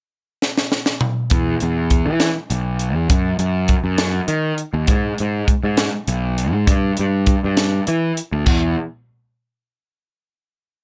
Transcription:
0.42 snare
0.58 snare
0.72 snare
0.86 snare
1.01 mid tom
1.30 picked electric bass E2, kick, closed hi-hat
1.60 picked electric bass E2, closed hi-hat
1.90 kick, closed hi-hat
2.06 picked electric bass E3
2.20 snare, closed hi-hat
2.50 picked electric bass B1, closed hi-hat
2.79 closed hi-hat
2.95 picked electric bass E2
3.09 picked electric bass F#2, kick, closed hi-hat
3.39 picked electric bass F#2, closed hi-hat
3.68 kick, closed hi-hat
3.84 picked electric bass F#2
3.98 snare, closed hi-hat
4.28 picked electric bass D#3, closed hi-hat
4.58 closed hi-hat
4.74 picked electric bass D#2
4.87 picked electric bass G#2, kick, closed hi-hat
5.18 picked electric bass G#2, closed hi-hat
5.48 kick, closed hi-hat
5.63 picked electric bass G#2
5.77 snare, closed hi-hat
6.08 picked electric bass B1, closed hi-hat
6.38 closed hi-hat
6.52 picked electric bass G#2
6.67 picked electric bass G2, kick, closed hi-hat
6.97 picked electric bass G2, closed hi-hat
7.26 kick, closed hi-hat
7.44 picked electric bass G2
7.57 snare, closed hi-hat
7.87 picked electric bass E3, closed hi-hat
8.17 closed hi-hat
8.32 picked electric bass D2
8.46 picked electric bass E2, kick, crash

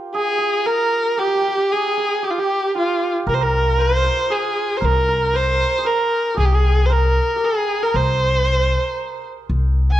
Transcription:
Already playing: santur F4 G4 A#4
0.14 santur G#4, kamancheh G#4
0.38 santur G#4
0.66 santur A#4, kamancheh A#4
1.17 santur G4, kamancheh G4
1.27 santur G4
1.35 santur G4
1.41 santur G4
1.48 santur G4
1.57 santur G4
1.72 kamancheh G#4, santur G#4
1.97 santur G#4
2.23 santur G4, kamancheh G4
2.30 kamancheh F4
2.38 santur G4, kamancheh G4
2.75 santur F4, kamancheh F4
3.27 upright bass C2, santur A#4, kamancheh A#4
3.34 kamancheh C5
3.41 santur A#4, kamancheh A#4
3.78 santur C5, kamancheh C5
3.85 santur A#4
3.91 santur C5
4.04 santur A#4
4.30 santur G#4, kamancheh G#4
4.77 santur A#4, kamancheh C5
4.82 upright bass C2, kamancheh A#4
5.08 santur A#4
5.33 santur C5, kamancheh C5
5.78 santur G#4
5.85 santur A#4, kamancheh A#4
6.34 upright bass C2, santur G4 G#4
6.39 kamancheh G#4
6.45 kamancheh G4
6.53 santur G#4, kamancheh G#4
6.86 kamancheh C5
6.90 santur A#4, kamancheh A#4
7.36 santur G4
7.44 santur G#4, kamancheh G#4
7.82 santur A#4, kamancheh A#4
7.94 upright bass C2, santur C5, kamancheh C5
9.49 upright bass C2
9.91 kamancheh G#5

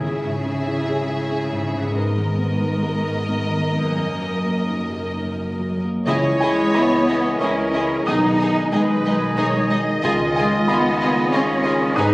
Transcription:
Already playing: harp C#3 C#4 E4 G#4
0.01 double bass section C#2, felt piano C#2, cello section C#3, viola section C#4, violin section G#4 E5
0.23 felt piano G#2
0.46 felt piano C#4
0.67 felt piano E4
0.88 felt piano G#4
1.09 felt piano E4
1.31 felt piano C#4
1.53 felt piano G#2
1.73 felt piano C#4
1.78 harp G#2
1.82 harp B3
1.91 double bass section G#1, felt piano G#2, harp A#4
1.96 cello section G#2, viola section B3, violin section A#4 D#5
2.18 felt piano D#3
2.38 felt piano B3
2.60 felt piano D#4
2.83 felt piano A#4
3.05 felt piano D#4
3.28 felt piano B3
3.49 felt piano D#3
3.72 felt piano B3
3.77 harp F#2
3.82 harp A#3
3.86 harp F#4
3.91 harp A#4
3.95 double bass section F#1, felt piano F#2, cello section F#2, viola section A#3
4.19 felt piano F#3
4.44 felt piano A#3
4.67 felt piano D#4
4.90 felt piano A#4
5.13 felt piano D#4
5.36 felt piano A#3
5.59 felt piano F#3
5.83 felt piano A#3
6.06 felt piano C#2, double bass section C#2, harp C#3, french horn section E3 D#5, clarinet E4, violin section E4 G#4 D#5, viola section C#5, oboe D#5
6.30 harp C#4
6.40 cello section G#3, violin section E4 G#4 D#5, felt piano G#5
6.52 harp G#3
6.75 double bass section C#2, felt piano G#3 E4 D#5 B5, cello section B3, harp E4, violin section E4 G#4 D#5
6.96 harp D#5
7.08 violin section E4 G#4 D#5
7.19 harp G#4
7.40 double bass section C#2, felt piano G#3 E4 D#5 C#6, cello section C#4, clarinet E4, violin section E4 G#4 D#5, viola section A#4, harp C#5, oboe D#5
7.62 harp G#4
7.73 violin section E4 G#4 D#5
7.84 harp D#5
8.05 double bass section B1, felt piano B1 D#6, harp B2, french horn section D#3, clarinet D#4, cello section D#4, violin section D#4 G#4 D#5, viola section G#4, oboe D#5
8.28 harp B3
8.40 violin section D#4 G#4 D#5
8.50 harp G#3
8.72 double bass section B1, cello section G#3, felt piano G#3 D#4 D#5 G#5, clarinet D#4, harp D#4, violin section D#4 G#4 D#5, viola section B4, oboe D#5
9.05 violin section D#4 G#4 D#5
9.16 harp G#4
9.37 double bass section B1, felt piano G#3 D#4 D#5, violin section D#4 G#4 D#5, viola section C#5
9.59 harp G#4
9.70 violin section D#4 G#4 D#5, viola section D#5
10.02 double bass section C#2, felt piano C#2, harp C#3, french horn section F4, violin section F4 G#4 D#5, clarinet F4, oboe D#5
10.25 harp C#4
10.36 cello section G#3, violin section F4 G#4 D#5, felt piano G#5
10.46 harp G#3
10.67 double bass section C#2, felt piano G#3 F4 D#5 B5, cello section B3, violin section F4 G#4 D#5, harp F4
10.89 harp C#5
11.01 violin section F4 G#4 D#5
11.10 harp G#4
11.31 double bass section C#2, felt piano G#3 F4 D#5 C#6, cello section C#4, clarinet F4, violin section F4 G#4 D#5, viola section C#5, oboe D#5, harp F5
11.53 harp G#4
11.63 violin section F4 G#4 D#5, viola section A#4
11.95 double bass section G#1, harp G#2, felt piano G#2 D#6, french horn section D#3 G#4, cello section D#4, clarinet D#4, violin section D#4 G#4 B4, oboe B4, viola section B4

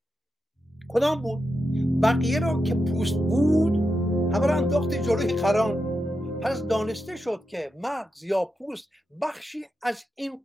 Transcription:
0.53 synth drone F2 C3, ambient pad G#3
2.07 ambient pad F4
2.31 ambient pad C5
4.42 ambient pad F2
4.77 ambient pad G3
4.92 ambient pad D#4

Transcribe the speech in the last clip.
کدام بود؟ بقیه را که پوست بود همه را انداختی جلوی قران پس دانسته شد که مغز یا پوست بخشی از این